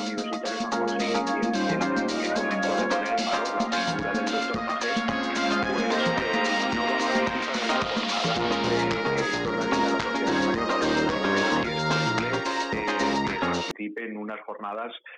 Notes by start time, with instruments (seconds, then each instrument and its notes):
Already playing: trumpet section F5, analog synth pad F5, riser
0.06 closed hi-hat, shaker
0.17 trumpet section D#5, closed hi-hat, high conga, shaker
0.33 muted clean electric guitar stroke, closed hi-hat
0.45 trumpet section C#5, muted clean electric guitar stroke, open hi-hat, mid tom, shaker
0.60 closed hi-hat, high conga, shaker
0.72 analog polysynth G#3 A#3 C#4 F4 A#4, clean electric guitar C#4 G#4 A#4, trumpet section C#5, closed hi-hat, mid tom, shaker
0.88 closed hi-hat, shaker
0.99 analog polysynth G#3 A#3 C#4 F4 A#4, trumpet section D#5, open hi-hat, high conga, shaker
1.14 clean electric guitar C#4 G#4 A#4, closed hi-hat, mid tom, shaker
1.27 trumpet section C#5, closed hi-hat, shaker
1.42 closed hi-hat, high conga, shaker
1.48 trumpet section C#5
1.54 analog polysynth G3 C#4 D#4 F4 C5, trumpet section C5, open hi-hat, mid tom, shaker
1.69 closed hi-hat, low conga, shaker
1.81 clean electric guitar C#4 D#4 F4 G4 C5, closed hi-hat, mid tom, shaker
1.96 closed hi-hat, high conga, shaker
2.08 analog polysynth G3 C#4 D#4 F4 D#5, trumpet section A#4, open hi-hat, shaker
2.24 analog polysynth G3 C#4 D#4 F4 D#5, closed hi-hat, shaker
2.36 trumpet section C#5, closed hi-hat, high conga, shaker
2.51 muted clean electric guitar stroke, closed hi-hat
2.63 analog polysynth G3 C#4 D#4 F4 C5, muted clean electric guitar stroke, open hi-hat, mid tom, shaker
2.78 closed hi-hat, high conga, shaker
2.90 clean electric guitar C#4 D#4 F4 G4 C5, closed hi-hat, mid tom, shaker
3.06 closed hi-hat, shaker
3.18 open hi-hat, high conga, shaker
3.32 clean electric guitar C#4 D#4 F4 G4 C5, closed hi-hat, mid tom, shaker
3.45 closed hi-hat, shaker
3.60 closed hi-hat, high conga, shaker
3.66 trumpet section D#5
3.72 clean electric guitar C#4 F4 C5, trumpet section C#5, open hi-hat, mid tom, shaker
3.87 closed hi-hat, low conga, shaker
3.99 kick, closed hi-hat, mid tom, shaker
4.14 closed hi-hat, high conga, shaker
4.27 trumpet section F5, open hi-hat, mid tom, shaker
4.42 closed hi-hat, shaker
4.54 trumpet section D#5, kick, closed hi-hat, mid tom, high conga, shaker
4.69 muted clean electric guitar stroke, closed hi-hat
4.81 trumpet section C#5, muted clean electric guitar stroke, open hi-hat, mid tom, shaker
4.96 closed hi-hat, high conga, shaker
5.08 analog polysynth G#3 C4 C#4 F4 C5, clean electric guitar C#4 F4 G#4, trumpet section C#5, kick, closed hi-hat, mid tom, shaker
5.23 closed hi-hat, shaker
5.35 analog polysynth G#3 C#4 F4 C5, trumpet section F5, open hi-hat, mid tom, high conga, shaker
5.51 clean electric guitar C#4 F4 D#5, closed hi-hat, shaker
5.63 trumpet section G#5, kick, closed hi-hat, mid tom, shaker
5.78 closed hi-hat, high conga, shaker
5.90 analog polysynth A#3 C4 D#4 G4 C5, trumpet section A#5, open hi-hat, mid tom, shaker
6.06 closed hi-hat, low conga, shaker
6.17 clean electric guitar D#4 A#4 C5, kick, closed hi-hat, mid tom, shaker
6.33 closed hi-hat, mid tom, high conga, shaker
6.45 analog polysynth A#3 C4 D#4 G4 F5, open hi-hat, mid tom, shaker
6.60 analog polysynth A#3 C4 D#4 G4 F5, closed hi-hat, mid tom, shaker
6.72 kick, closed hi-hat, mid tom, high conga, shaker
6.87 muted clean electric guitar stroke, closed hi-hat, mid tom
6.99 analog polysynth A#3 C4 D#4 G4 C5, muted clean electric guitar stroke, open hi-hat, mid tom, shaker
7.15 closed hi-hat, mid tom, high conga, shaker
7.27 clean electric guitar D#4 A#4 C5, kick, closed hi-hat, mid tom, shaker
7.35 mid tom
7.42 closed hi-hat, mid tom, shaker
7.48 mid tom
7.54 open hi-hat, mid tom, high conga, shaker
7.62 mid tom
7.69 analog polysynth A#3 C4 D#4 G4 C5, clean electric guitar D#4 A#4 D#5, closed hi-hat, mid tom, shaker
7.76 mid tom
7.82 kick, closed hi-hat, mid tom, shaker
7.90 mid tom
7.96 closed hi-hat, mid tom, high conga, shaker
8.03 mid tom
8.09 open hi-hat, mid tom, shaker
8.17 mid tom
8.24 closed hi-hat, mid tom, low conga, shaker
8.30 mid tom
8.35 analog synth bass A#1, analog polysynth G#3 A#3 C#4 F4 A#4, trumpet section A#4, analog synth pad A#5, kick, closed hi-hat, crash, sub drop, shaker
8.51 clean electric guitar C#4 F4 G#4 A#4, closed hi-hat, shaker
8.64 analog synth bass A#1, open hi-hat, shaker
8.79 closed hi-hat, shaker
8.91 trumpet section A#4, kick, clap, closed hi-hat, shaker
9.05 analog synth bass C#2, clean electric guitar C#4 F4 G#4 A#4, closed hi-hat
9.18 trumpet section G#4, open hi-hat, shaker
9.33 analog synth bass A#1, muted clean electric guitar stroke, closed hi-hat, shaker
9.45 analog polysynth G#3 A#3 C#4 F4 A#4, trumpet section A#4, kick, closed hi-hat, shaker
9.61 closed hi-hat, shaker
9.72 analog synth bass F1, analog polysynth G#3 A#3 C#4 F4 A#4, clean electric guitar C#4 F4 G#4 A#4, open hi-hat, shaker
9.88 closed hi-hat, shaker
9.99 trumpet section A#4, kick, clap, closed hi-hat, shaker
10.14 clean electric guitar C#4 F4 G#4 A#4, closed hi-hat, shaker
10.27 analog synth bass G#1, analog polysynth G3 C#4 D#4 F4 C5, trumpet section C#5, open hi-hat, shaker
10.42 closed hi-hat, shaker
10.54 analog synth bass D#2, trumpet section D#5, kick, closed hi-hat, shaker
10.69 clean electric guitar C#4 F4 G4 C5, closed hi-hat, shaker
10.81 analog synth bass D#2, analog polysynth G3 C#4 D#4 F4 D#5, trumpet section C5, open hi-hat, shaker
10.97 analog polysynth G3 C#4 D#4 F4 D#5, closed hi-hat, shaker
11.09 trumpet section C#5, kick, clap, closed hi-hat, shaker
11.24 analog synth bass G2, clean electric guitar C#4 F4 G4 C5, closed hi-hat
11.36 analog polysynth G3 C#4 D#4 F4 C5, open hi-hat, shaker
11.51 analog synth bass D#2, muted clean electric guitar stroke, closed hi-hat, shaker
11.63 trumpet section F5, kick, closed hi-hat, shaker
11.79 closed hi-hat, shaker
11.90 clean electric guitar C#4 F4 G4 C5, open hi-hat, shaker
12.06 analog synth bass A#1, closed hi-hat, shaker
12.18 kick, clap, closed hi-hat, shaker
12.33 clean electric guitar C#4 F4 G4 A#4, closed hi-hat, shaker
12.45 clean electric guitar C#4 F4 G#4 C5, open hi-hat, shaker
12.60 closed hi-hat, shaker
12.73 analog synth bass C#2, kick, closed hi-hat, shaker
12.88 clean electric guitar C#4 F4 G#4 C5, closed hi-hat, shaker
12.99 analog synth bass C#2, open hi-hat, shaker
13.16 closed hi-hat, shaker
13.27 kick, clap, closed hi-hat, shaker
13.42 analog synth bass F2, clean electric guitar C#4 F4 G#4 C#5, closed hi-hat
13.54 open hi-hat, shaker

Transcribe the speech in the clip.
Universitario San Jorge y, él, él me comentó de poner en valor la figura del doctor Pajés pues eh, no va a participar en las jornadas de, que, organiza la Sociedad Española del Dolor, pero sí es posible eh, que participe en unas jornadas